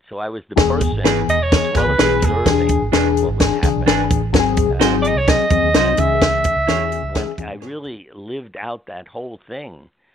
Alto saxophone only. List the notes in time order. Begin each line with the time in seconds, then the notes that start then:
1.30 D#5
1.43 C#5
1.77 B4
2.24 G#4
5.02 D5
5.07 D#5
5.18 C#5
5.29 D#5
6.00 E5